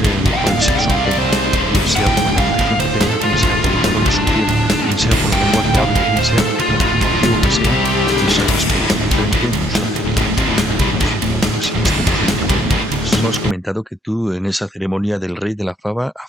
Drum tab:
CC |----------------|x---------------|----------------|x---------------|
RD |x-x-x-x-x-x-x-x-|--x-x-x-x-x-x-x-|x-x-x-x-x-x-x-x-|--x-x-x-x-x-x-x-|
SD |----o-------o---|----o-------o---|----o-------o---|----o-------o---|
BD |o-o---o-o-----o-|o--o--o-o-------|o-o---o-o-------|o-o---o-o-------|

CC |----------------|x---------------|----------------|x---------------|
RD |x-x-x-x-x-x-----|--x-x-x-x-x-x-x-|x-x-x-x-x-x-x-x-|--x-x-x-x-x-x-x-|
SD |----o-------oooo|----o-------o---|----o-------o---|----o-------o---|
BD |o-o---o-o-------|o-o---o-o-------|o-o---o-o-------|o-o---o-o-------|